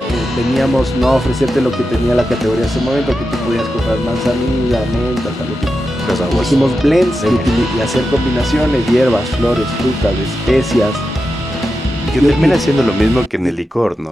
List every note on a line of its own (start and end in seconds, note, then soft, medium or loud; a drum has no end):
0.04 0.11 A4 medium
0.08 0.25 E1 medium
0.08 0.55 E3 medium
0.08 0.33 G#3 loud
0.08 0.32 B3 loud
0.08 0.32 E4 loud
0.08 kick loud
0.08 crash loud
0.13 1.02 B4 loud
0.33 0.49 E1 medium
0.33 0.56 G#3 medium
0.33 0.57 B3 medium
0.33 0.57 E4 medium
0.55 0.71 E1 medium
0.55 0.80 E3 medium
0.55 0.79 G#3 medium
0.55 0.79 B3 medium
0.55 0.78 E4 medium
0.55 snare loud
0.55 open hi-hat medium
0.78 0.94 B1 medium
0.78 1.02 E3 medium
0.78 1.01 G#3 medium
0.78 1.01 B3 medium
0.78 1.01 E4 medium
0.78 kick medium
1.01 1.32 B1 loud
1.01 1.26 B2 medium
1.01 1.26 D#3 loud
1.01 1.25 F#3 loud
1.01 1.25 B3 loud
1.01 1.73 B4 loud
1.01 kick medium
1.01 open hi-hat medium
1.06 1.24 D#4 loud
1.25 1.72 B2 medium
1.25 1.47 D#3 medium
1.25 1.48 F#3 medium
1.25 1.48 B3 medium
1.25 1.49 D#4 medium
1.25 kick medium
1.47 1.63 E2 medium
1.47 1.93 D#3 medium
1.47 1.74 F#3 medium
1.47 1.73 B3 medium
1.47 1.72 D#4 medium
1.47 snare loud
1.47 open hi-hat medium
1.70 1.86 F#2 medium
1.70 1.94 B3 medium
1.70 1.94 D#4 medium
1.70 2.19 D#5 loud
1.75 1.95 F#3 medium
1.93 2.09 E1 loud
1.93 2.40 E3 medium
1.93 2.20 G#3 medium
1.93 2.18 B3 loud
1.93 2.17 E4 loud
1.93 kick loud
1.93 open hi-hat medium
2.17 2.32 E1 loud
2.17 2.41 B3 medium
2.17 2.42 E4 medium
2.17 3.06 E5 loud
2.21 2.40 G#3 medium
2.29 snare soft
2.40 2.56 G#1 medium
2.40 2.62 E3 medium
2.40 2.62 G#3 medium
2.40 2.63 B3 medium
2.40 2.63 E4 loud
2.40 snare loud
2.40 open hi-hat medium
2.53 snare soft
2.63 2.78 A1 medium
2.63 3.11 A2 medium
2.63 2.86 E3 medium
2.63 2.88 A3 medium
2.63 2.88 C#4 medium
2.63 2.89 E4 loud
2.63 kick loud
2.63 crash loud
2.87 3.17 A1 loud
2.87 3.11 E3 medium
2.87 3.10 A3 medium
2.87 3.10 C#4 medium
2.87 3.09 E4 medium
3.10 3.57 A2 medium
3.10 3.32 E3 medium
3.10 3.33 A3 medium
3.10 3.34 C#4 medium
3.10 3.35 E4 medium
3.10 3.51 D#5 loud
3.10 kick medium
3.32 3.48 C#2 loud
3.32 3.77 E3 medium
3.32 3.58 A3 medium
3.32 3.57 C#4 medium
3.32 3.56 E4 medium
3.32 snare loud
3.32 open hi-hat medium
3.51 3.70 E2 medium
3.51 3.56 B4 medium
3.57 3.79 A3 medium
3.57 3.78 C#4 medium
3.57 3.78 E4 medium
3.57 3.80 C#5 loud
3.78 3.93 E1 loud
3.78 4.24 E3 medium
3.78 4.04 G#3 loud
3.78 4.03 B3 loud
3.78 4.01 E4 loud
3.78 4.73 B4 loud
3.78 kick loud
3.78 open hi-hat medium
4.01 4.16 E1 medium
4.01 4.26 B3 medium
4.01 4.26 E4 medium
4.05 4.25 G#3 medium
4.14 snare soft
4.25 4.40 E1 medium
4.25 4.49 E3 medium
4.25 4.49 G#3 medium
4.25 4.48 B3 medium
4.25 4.46 E4 medium
4.25 snare loud
4.25 open hi-hat medium
4.37 snare soft
4.48 4.63 B1 medium
4.48 4.70 E3 medium
4.48 4.70 G#3 medium
4.48 4.70 B3 medium
4.48 4.69 E4 medium
4.48 kick medium
4.71 5.01 B1 loud
4.71 4.96 B2 loud
4.71 4.95 D#3 loud
4.71 4.94 F#3 loud
4.71 4.95 B3 loud
4.71 4.93 D#4 loud
4.71 5.60 D#5 medium
4.71 kick medium
4.71 open hi-hat medium
4.94 5.41 B2 medium
4.94 5.16 D#3 medium
4.94 5.17 F#3 medium
4.94 5.18 B3 medium
4.94 5.18 D#4 loud
4.94 kick medium
5.16 5.31 E2 loud
5.16 5.62 D#3 medium
5.16 5.41 F#3 medium
5.16 5.40 B3 medium
5.16 5.38 D#4 medium
5.16 snare loud
5.16 open hi-hat medium
5.39 5.54 D#2 medium
5.39 5.62 F#3 medium
5.39 5.62 B3 medium
5.39 5.61 D#4 medium
5.62 5.78 E1 medium
5.62 6.07 E3 medium
5.62 5.87 G#3 medium
5.62 5.86 B3 loud
5.62 5.84 E4 loud
5.62 kick loud
5.62 open hi-hat medium
5.67 5.86 C#5 loud
5.86 6.01 E1 medium
5.86 6.08 G#3 medium
5.86 6.08 B3 medium
5.86 6.09 E4 medium
5.86 6.80 B4 loud
5.98 snare soft
6.08 6.24 B1 medium
6.08 6.30 E3 medium
6.08 6.31 G#3 medium
6.08 6.31 B3 medium
6.08 6.30 E4 medium
6.08 snare loud
6.08 open hi-hat medium
6.21 snare soft
6.31 6.47 A1 medium
6.31 6.78 A2 medium
6.31 6.53 E3 medium
6.31 6.55 A3 medium
6.31 6.55 C#4 medium
6.31 6.56 E4 medium
6.31 kick loud
6.31 crash loud
6.55 6.85 A1 medium
6.55 6.78 E3 medium
6.55 6.78 A3 medium
6.55 6.77 C#4 medium
6.55 6.76 E4 medium
6.77 7.25 A2 medium
6.77 6.99 E3 medium
6.77 7.00 A3 medium
6.77 7.01 C#4 medium
6.77 7.01 E4 medium
6.77 7.22 D#5 loud
6.77 kick medium
7.00 7.16 C#2 medium
7.00 7.44 E3 medium
7.00 7.24 A3 medium
7.00 7.23 C#4 medium
7.00 7.22 E4 medium
7.00 snare loud
7.00 open hi-hat medium
7.23 7.39 F#1 medium
7.23 7.46 A3 medium
7.23 7.46 C#4 medium
7.23 7.45 E4 medium
7.23 7.47 C#5 medium
7.23 snare medium
7.36 floor tom medium
7.46 7.62 E1 medium
7.46 7.93 E3 medium
7.46 7.71 G#3 loud
7.46 7.70 B3 medium
7.46 7.69 E4 loud
7.46 7.95 B4 loud
7.46 kick loud
7.46 crash loud
7.70 7.86 E1 medium
7.70 7.93 G#3 medium
7.70 7.94 B3 medium
7.70 7.95 E4 medium
7.93 8.09 E1 medium
7.93 8.17 E3 medium
7.93 8.16 G#3 medium
7.93 8.15 B3 medium
7.93 8.14 E4 medium
7.93 8.38 B4 medium
7.93 snare loud
7.93 open hi-hat medium
8.16 8.32 B1 medium
8.16 8.38 E3 medium
8.16 8.38 G#3 medium
8.16 8.38 B3 medium
8.16 8.38 E4 loud
8.16 kick medium
8.38 8.70 B1 loud
8.38 8.62 B2 loud
8.38 8.61 D#3 loud
8.38 8.61 F#3 loud
8.38 8.60 B3 loud
8.38 8.60 D#4 loud
8.38 kick medium
8.38 open hi-hat medium
8.43 9.30 B4 medium
8.61 9.09 B2 medium
8.61 8.83 D#3 medium
8.61 8.84 F#3 medium
8.61 8.85 B3 medium
8.61 8.86 D#4 medium
8.61 kick medium
8.84 9.01 E2 loud
8.84 9.30 D#3 medium
8.84 9.09 F#3 medium
8.84 9.08 B3 medium
8.84 9.07 D#4 medium
8.84 snare loud
8.84 open hi-hat medium
9.08 9.24 D#2 medium
9.08 9.31 F#3 medium
9.08 9.31 B3 medium
9.08 9.30 D#4 medium
9.31 9.47 E1 loud
9.31 9.76 E3 loud
9.31 9.56 G#3 medium
9.31 9.54 B3 loud
9.31 9.54 E4 loud
9.31 9.56 D#5 medium
9.31 kick loud
9.31 open hi-hat medium
9.54 9.70 E1 medium
9.54 9.77 G#3 medium
9.54 9.78 B3 medium
9.54 9.78 E4 medium
9.54 10.44 E5 loud
9.69 snare soft
9.77 9.94 E1 loud
9.77 9.99 E3 medium
9.77 10.00 G#3 medium
9.77 10.00 B3 medium
9.77 9.98 E4 medium
9.77 snare loud
9.77 open hi-hat medium
9.92 snare soft
10.00 10.16 A1 loud
10.00 10.48 A2 medium
10.00 10.23 E3 medium
10.00 10.23 A3 medium
10.00 10.24 C#4 medium
10.00 10.25 E4 medium
10.00 kick loud
10.24 10.54 A1 medium
10.24 10.47 E3 medium
10.24 10.46 A3 medium
10.24 10.46 C#4 medium
10.24 10.46 E4 medium
10.24 open hi-hat medium
10.47 10.94 A2 medium
10.47 10.68 E3 medium
10.47 10.69 A3 medium
10.47 10.70 C#4 medium
10.47 10.70 E4 loud
10.47 10.91 C#5 loud
10.47 kick medium
10.69 10.86 C#2 loud
10.69 11.13 E3 medium
10.69 10.92 A3 medium
10.69 10.91 C#4 medium
10.69 10.90 E4 medium
10.69 snare loud
10.69 open hi-hat medium
10.91 11.08 F#1 medium
10.91 11.15 A3 medium
10.91 11.14 C#4 medium
10.91 11.14 E4 medium
10.91 11.15 D#5 medium
11.15 11.31 E1 medium
11.15 11.60 E3 medium
11.15 11.40 G#3 loud
11.15 11.39 B3 loud
11.15 11.38 E4 loud
11.15 12.04 E5 loud
11.15 kick loud
11.15 open hi-hat medium
11.38 11.54 E1 medium
11.38 11.61 G#3 medium
11.38 11.61 B3 medium
11.38 11.62 E4 medium
11.51 snare soft
11.61 11.77 E1 medium
11.61 11.85 E3 medium
11.61 11.85 G#3 medium
11.61 11.84 B3 medium
11.61 11.83 E4 medium
11.61 snare loud
11.61 open hi-hat medium
11.84 12.08 C#2 medium
11.84 12.07 E3 medium
11.84 12.07 G#3 medium
11.84 12.07 B3 loud
11.84 12.06 E4 medium
11.84 kick medium
12.06 12.38 B1 loud
12.06 12.31 B2 loud
12.06 12.30 D#3 loud
12.06 12.30 F#3 loud
12.06 12.29 B3 loud
12.06 12.29 D#4 loud
12.06 12.14 G#4 medium
12.06 kick medium
12.06 open hi-hat medium
12.30 12.78 B2 medium
12.30 12.52 D#3 medium
12.30 12.53 F#3 medium
12.30 12.54 B3 loud
12.30 12.54 D#4 loud
12.30 12.53 A4 medium
12.30 kick medium
12.53 12.68 E2 loud
12.53 12.98 D#3 medium
12.53 12.79 F#3 medium
12.53 12.78 B3 medium
12.53 12.77 D#4 medium
12.53 12.78 B4 medium
12.53 snare loud
12.53 open hi-hat medium
12.76 12.92 D#2 medium
12.76 13.00 F#3 medium
12.76 13.00 B3 medium
12.76 12.99 D#4 medium
12.76 13.26 E5 medium
12.99 13.15 E1 medium
12.99 13.26 E3 loud
12.99 13.23 G#3 medium
12.99 13.23 B3 loud
12.99 13.21 E4 loud
12.99 kick loud
12.99 open hi-hat medium
13.22 13.26 E1 loud
13.22 13.26 E4 medium